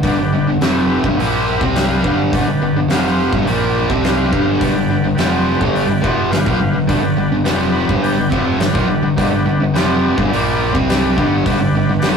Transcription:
0.03 fingered electric bass G1, distorted electric guitar G2 D3, transistor combo organ G4 B4 D5, kick, open hi-hat
0.16 fingered electric bass G1, distorted electric guitar G2 D3
0.30 fingered electric bass G1, distorted electric guitar G2
0.34 distorted electric guitar D3
0.43 fingered electric bass G1
0.48 distorted electric guitar G2 D3
0.57 fingered electric bass F1, distorted electric guitar F2, open hi-hat
0.62 distorted electric guitar C3 F3, transistor combo organ G4 B4 E5, snare
1.04 fingered electric bass G1, distorted electric guitar G2 D3, kick
1.16 fingered electric bass A#1, distorted electric guitar A#2 F3, transistor combo organ G4 E5 B5
1.20 distorted electric guitar A#3, open hi-hat
1.61 fingered electric bass C2, distorted electric guitar C3 G3 C4, kick
1.75 transistor combo organ G4 B4 F5, snare, open hi-hat
2.03 fingered electric bass G1, distorted electric guitar G2 D3 G3, kick
2.32 fingered electric bass G1, distorted electric guitar G2 D3, transistor combo organ G4 B4 D5, kick, open hi-hat
2.47 fingered electric bass G1, distorted electric guitar G2 D3
2.59 fingered electric bass G1, distorted electric guitar G2 D3
2.74 fingered electric bass G1, distorted electric guitar G2 D3
2.87 fingered electric bass F1, distorted electric guitar F2 C3, transistor combo organ G4 B4 F5, snare, open hi-hat
2.92 distorted electric guitar F3
3.33 fingered electric bass G1, distorted electric guitar G2 D3, kick
3.44 fingered electric bass A#1, distorted electric guitar A#2 F3, transistor combo organ G4 D5 B5, open hi-hat
3.48 distorted electric guitar A#3
3.89 fingered electric bass C2, distorted electric guitar C3 G3 C4, kick
4.01 transistor combo organ G4 B4 F5, open hi-hat
4.05 snare
4.32 fingered electric bass G1, distorted electric guitar G2 D3 G3, kick
4.58 fingered electric bass G1, distorted electric guitar G2 D3, transistor combo organ G4 B4 D5, kick, open hi-hat
4.74 fingered electric bass G1, distorted electric guitar G2 D3
4.88 fingered electric bass G1, distorted electric guitar G2 D3
5.02 fingered electric bass G1, distorted electric guitar G2 D3
5.15 fingered electric bass F1, distorted electric guitar F2 C3 F3, transistor combo organ G4 B4 D5, snare, open hi-hat
5.60 fingered electric bass G1, distorted electric guitar G2 D3 G3, kick
5.72 transistor combo organ G4 B4 D5, open hi-hat
5.88 fingered electric bass G1, distorted electric guitar G2 D3
6.01 fingered electric bass F1, distorted electric guitar F2 C3 F3, kick
6.30 fingered electric bass G1, distorted electric guitar G2 D3, transistor combo organ G4 B4 F5, snare, open hi-hat
6.45 fingered electric bass A#1, distorted electric guitar A#2 F3, kick
6.59 fingered electric bass G1, distorted electric guitar G2 D3
6.73 fingered electric bass G1, distorted electric guitar G2 D3
6.87 fingered electric bass G1, distorted electric guitar G2 D3, transistor combo organ G4 B4 D5, kick, open hi-hat
7.02 fingered electric bass G1, distorted electric guitar G2 D3
7.17 fingered electric bass G1, distorted electric guitar G2 D3
7.32 fingered electric bass G1, distorted electric guitar G2 D3
7.44 fingered electric bass F1, distorted electric guitar F2 C3 F3, transistor combo organ G4 B4 D5, snare, open hi-hat
7.72 transistor combo organ B5
7.88 fingered electric bass G1, distorted electric guitar G2 D3 G3, kick
8.02 transistor combo organ G4 B4 D5 G5, open hi-hat
8.17 fingered electric bass G1, distorted electric guitar G2 D3
8.30 fingered electric bass F1, distorted electric guitar F2 C3 F3, transistor combo organ E5, kick
8.59 fingered electric bass G1, distorted electric guitar G2 D3, transistor combo organ G4 B4 D5, snare, open hi-hat
8.73 fingered electric bass A#1, distorted electric guitar A#2 F3, kick
8.88 fingered electric bass G1, distorted electric guitar G2 D3
9.03 fingered electric bass G1, distorted electric guitar G2 D3
9.17 fingered electric bass G1, distorted electric guitar G2 D3, transistor combo organ G4 B4 D5, kick, open hi-hat
9.32 fingered electric bass G1, distorted electric guitar G2 D3
9.46 fingered electric bass G1, distorted electric guitar G2 D3
9.60 fingered electric bass G1, distorted electric guitar G2 D3
9.73 fingered electric bass F1, distorted electric guitar F2 C3 F3, transistor combo organ G4 B4 D5, snare, open hi-hat
10.16 fingered electric bass G1, distorted electric guitar G2 D3, kick
10.28 distorted electric guitar A#2, transistor combo organ G4 D5 B5
10.32 fingered electric bass A#1, distorted electric guitar F3 A#3, open hi-hat
10.73 fingered electric bass C2, distorted electric guitar C3 G3 C4, kick
10.89 transistor combo organ G4 B4 D5, snare, open hi-hat
11.16 fingered electric bass G1, distorted electric guitar G2 D3 G3, kick
11.45 fingered electric bass G1, distorted electric guitar G2 D3, transistor combo organ G4 B4 D5, kick, open hi-hat
11.59 fingered electric bass G1, distorted electric guitar G2 D3
11.73 fingered electric bass G1, distorted electric guitar G2 D3
11.89 fingered electric bass G1, distorted electric guitar G2 D3
11.99 fingered electric bass F1, transistor combo organ G4 B4 D5, snare, open hi-hat
12.03 distorted electric guitar F2 C3 F3

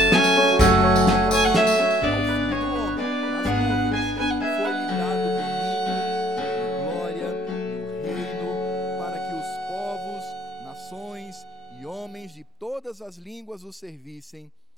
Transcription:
Already playing: steel-string acoustic guitar F#3 A3 C#4, mandolin A3 C#5 G#5, harmonium A3 F#4, fiddle A5
0.12 steel-string acoustic guitar F#3 A3 C#4 G#4, mandolin G#5, fiddle G#5, snare, closed hi-hat
0.24 tambourine
0.36 steel-string acoustic guitar F#3 A3 C#4 G#4, mandolin C#5
0.48 tambourine
0.59 upright bass F#1, steel-string acoustic guitar F#2 C#3 F#3 A3 C#4 G#4, mandolin A3 G#5, fiddle F#5, kick, closed hi-hat, tambourine
0.84 mandolin C#5
0.96 tambourine
1.07 steel-string acoustic guitar F#3 A3 C#4 G#4, mandolin G#5, snare, closed hi-hat, tambourine
1.31 mandolin C#5, fiddle G#5, tambourine
1.45 fiddle F#5
1.54 steel-string acoustic guitar F#3 A3 C#4 G#4, fiddle E5, mandolin G#5, snare, closed hi-hat, tambourine
1.67 tambourine
1.78 steel-string acoustic guitar F#3 A3 C#4 G#4, mandolin C#5, tambourine
1.91 tambourine
2.01 upright bass G#1, steel-string acoustic guitar G#3 B3 D4 G#4, mandolin B3, fiddle D5
2.29 mandolin B4
2.49 steel-string acoustic guitar G#3 B3 D4 G#4, fiddle C#5, mandolin G#5
2.76 mandolin B4
2.97 steel-string acoustic guitar G#3 B3 D4 G#4, fiddle D5, mandolin G#5
3.23 mandolin B4
3.44 upright bass G#1, steel-string acoustic guitar G#3 B3 D4 G#4, mandolin B3, fiddle F#5
3.70 mandolin B4
3.91 steel-string acoustic guitar G#3 B3 D4 G#4, fiddle G#5, mandolin G#5
4.16 steel-string acoustic guitar B3 D4 G#4, mandolin B4, fiddle G#5
4.30 fiddle F#5
4.40 steel-string acoustic guitar G#3 B3 D4 G#4, fiddle E5, mandolin G#5
4.65 mandolin B4, fiddle F#5
4.88 steel-string acoustic guitar F#2 C#3 F#3 A3 C#4 A4
5.36 steel-string acoustic guitar F#3 A3 C#4 A4
5.85 steel-string acoustic guitar F#3 A3 C#4 A4
6.36 steel-string acoustic guitar F#2 C#3 F#3 A3 C#4 A4
6.89 steel-string acoustic guitar F#3 A3 C#4 A4
7.19 steel-string acoustic guitar F#3 A3 C#4 A4
7.47 steel-string acoustic guitar F#3 A3 C#4 A4
8.04 steel-string acoustic guitar F#2 C#3
8.09 steel-string acoustic guitar F#3, fiddle F#5
8.13 steel-string acoustic guitar A3 C#4
8.19 steel-string acoustic guitar A4

